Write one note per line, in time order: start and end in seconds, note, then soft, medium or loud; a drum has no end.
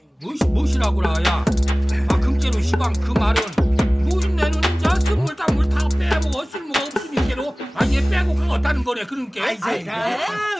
0.41 1.43 C#2 loud
0.41 kick loud
0.41 closed hi-hat loud
0.73 closed hi-hat medium
0.84 closed hi-hat medium
1.04 cross-stick medium
1.15 closed hi-hat medium
1.26 clap loud
1.47 2.08 C#2 loud
1.47 kick medium
1.47 closed hi-hat medium
1.52 closed hi-hat medium
1.57 closed hi-hat medium
1.63 closed hi-hat medium
1.68 closed hi-hat medium
1.89 closed hi-hat medium
2.10 2.64 C#2 loud
2.10 kick loud
2.10 closed hi-hat loud
2.42 closed hi-hat medium
2.53 closed hi-hat loud
2.63 2.91 E2 loud
2.74 cross-stick loud
2.84 closed hi-hat medium
2.89 3.14 C#2 loud
2.95 closed hi-hat medium
3.16 3.36 C#2 loud
3.16 kick medium
3.37 clap loud
3.37 closed hi-hat medium
3.42 closed hi-hat medium
3.47 closed hi-hat medium
3.53 closed hi-hat soft
3.58 3.78 C#2 loud
3.58 kick loud
3.79 4.65 C#2 loud
3.79 kick loud
3.79 closed hi-hat loud
4.11 closed hi-hat medium
4.22 closed hi-hat medium
4.42 cross-stick loud
4.53 closed hi-hat medium
4.64 4.84 E2 loud
4.64 clap loud
4.85 5.18 C#2 loud
4.85 kick medium
4.85 closed hi-hat medium
4.90 closed hi-hat medium
4.95 closed hi-hat medium
5.01 closed hi-hat medium
5.06 closed hi-hat medium
5.16 5.27 C#3 loud
5.27 closed hi-hat medium
5.48 6.33 C#2 loud
5.48 kick loud
5.48 closed hi-hat loud
5.80 closed hi-hat medium
5.91 closed hi-hat loud
6.11 cross-stick loud
6.11 clap medium
6.22 closed hi-hat medium
6.33 closed hi-hat medium
6.75 clap loud
6.75 closed hi-hat medium
6.80 closed hi-hat medium
6.86 closed hi-hat medium
6.91 closed hi-hat medium
6.96 cross-stick loud
6.96 open hi-hat medium
7.17 7.29 C#2 loud
7.17 kick loud
7.17 snare medium
7.81 8.82 C#2 loud
7.81 kick loud
7.81 crash medium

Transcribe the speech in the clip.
무엇이, 무엇이라고라, 야. 아, 금째로 시방 그 말은 노인네는 이제 쓴물 단물 다 빼먹어 쓸모가 없으니까로 아예 빼고 가겠다는 거래 그러니까 아이, 아,